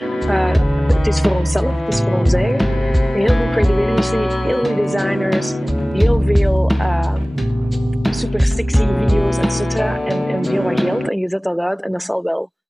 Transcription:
Already playing: B2 A3 C#4 D4 E4 A4 B4 C#5 B5
0.21 D2, shaker
0.52 D#3 C#4 D#4 B4 D#5, closed hi-hat
0.56 C#2 C#3 D#4, kick
0.89 D#3, kick, shaker
1.24 snare, closed hi-hat
1.54 F#3, shaker
1.60 E3
1.89 A1 C3 A3 B3 G4 A4 B4 G5 B5, closed hi-hat
2.23 B2 C3 A3 B3, kick, shaker
2.27 C3 F#4
2.34 G4
2.59 G1, snare, closed hi-hat
2.94 C2, kick, shaker
3.26 B1 E3 A3 B3 C#4 B4 C#5, kick, closed hi-hat
3.36 D4
3.63 F#3, kick, shaker
3.97 snare, closed hi-hat
4.30 shaker
4.62 C#3 A3 B3 D4, closed hi-hat
4.66 D3
4.98 B2 C#3 A3 B3 E4, shaker
5.32 snare, closed hi-hat
5.63 C3, shaker
5.68 D2 C#3
5.99 C#2 C#3 E3 B3 D#4, kick, closed hi-hat
6.35 kick, closed hi-hat, shaker
6.70 snare, closed hi-hat
7.03 shaker
7.35 A1 C3 A3 B3 G4, closed hi-hat
7.71 C3 A3 B3 G4, shaker
8.05 G1, snare, closed hi-hat
8.40 C2, kick, closed hi-hat, shaker
8.72 B1 C#3 A3 B3 C#4 A4 B4 C#5, kick, closed hi-hat
8.82 F#4
9.08 E3, kick, shaker
9.43 snare, closed hi-hat
9.76 D3, shaker
10.08 C#3 A3 B3 D4, closed hi-hat
10.40 A3 B3 C#4, shaker
10.46 B2
10.50 D4
10.77 snare, closed hi-hat

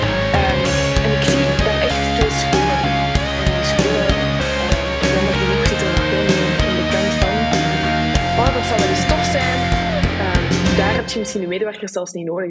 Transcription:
0.02 G#1 G#2 D#3 G#3 C#5, high tom
0.33 C#2 C#3 G#3 C#4 C5, mid tom
0.49 floor tom
0.65 C#2 C#3 G#3 C#4 C#5, crash
0.97 C#2, kick
1.26 C#2 C#3 G#3 C#4, snare, open hi-hat
1.58 C#2 C#3 G#3 C#4 D#5, kick
1.89 C#2 C#3 G#3 C#4 F5, open hi-hat
2.21 C#2 F5, kick
2.52 C#2 C#3 G#3 C#4 G#5, snare, open hi-hat
2.84 C#2 C#3 G#3 C#4 F5
3.14 C#2 C#3 G#3 C#4 D#5, kick, open hi-hat
3.46 C#2, kick
3.63 snare
3.78 C#2 C#3 G#3 C#4, snare, open hi-hat
3.84 C#5
4.08 C#2 C#3 G#3 C#4 D#5, kick
4.40 C#2 C#3 G#3 C#4 C5, open hi-hat
4.70 C#2 C#5, kick, snare
5.02 C#2 C#3 G#3 C#4 C#5, snare, open hi-hat
5.33 C#2 C#3 G#3 C#4 A#4
5.64 D#2 D#3 A#3 D#4 C5, kick, open hi-hat
5.97 D#2, kick
6.27 D#2 D#3 A#3 D#4, snare, open hi-hat
6.58 D#2 D#3 A#3 D#4 D#5, kick
6.89 D#2 D#3 A#3 D#4, open hi-hat
7.22 D#2 F5, kick
7.51 D#2 D#3 A#3 D#4 F5, snare, open hi-hat
7.82 D#2 D#3 A#3 D#4
8.14 F1 F2 C3 F3 F5, kick, open hi-hat
8.47 F1, kick
8.63 snare
8.76 F1 F2 C3 F3, snare, open hi-hat
9.07 F1 F2 C3 F3, kick
9.38 F1 F2 C3 F3, open hi-hat
9.72 F1, kick, snare
10.02 F1 F2 C3 F3, kick
10.33 F1 F2 C3 F3, kick
10.51 snare
10.66 F1 F2 C3 F3 C5, snare, floor tom, ride bell

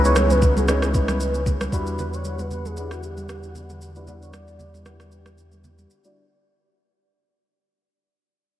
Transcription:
Already playing: C#2 C#3 E3 G#3 B3 C#4 D#4 E4 F#4 B4
0.05 C#5, shaker
0.16 cross-stick, high conga, shaker
0.30 B4, high conga, shaker
0.42 kick, low conga, shaker
0.57 G#4, high conga, shaker
0.68 G#3 C#4 D#4 E4 C#5, cross-stick, high conga, shaker
0.82 G#4, cross-stick, shaker
0.94 B4, kick, shaker
1.08 cross-stick, high conga, shaker
1.20 shaker
1.34 shaker
1.46 kick, low conga, shaker
1.61 cross-stick, high conga, shaker
1.72 E2 D3 G3 D4 E4 F#4 B4 F#5, kick, shaker
1.87 shaker
1.99 B4, low conga, shaker
2.13 C#5, shaker
2.24 high conga, shaker
2.39 B4, high conga, shaker
2.50 low conga, shaker
2.65 G#4, high conga, shaker
2.77 G3 D4 E4 B4 F#5, high conga, shaker
2.91 F#4, cross-stick, shaker
3.03 G4, shaker
3.17 high conga, shaker
3.29 cross-stick, shaker
3.43 shaker
3.55 low conga, shaker
3.70 high conga, shaker
3.82 shaker
3.95 G3 D4 E4 F#4 B4, shaker
4.07 G3 D4 E4 F#4 B4 D5, low conga, shaker
4.22 C#5, shaker
4.33 D5, cross-stick, high conga, shaker
4.48 high conga, shaker
4.59 low conga, shaker
4.74 high conga, shaker
4.86 G3 D4 E4 G4 B4 F#5, cross-stick, high conga, shaker
5.00 cross-stick, shaker
5.12 shaker
5.26 cross-stick, high conga, shaker
5.38 shaker
5.52 high conga, shaker
5.64 low conga, shaker
5.78 high conga, shaker
5.90 shaker
6.04 G3 D4 E4 F#4 D5, shaker

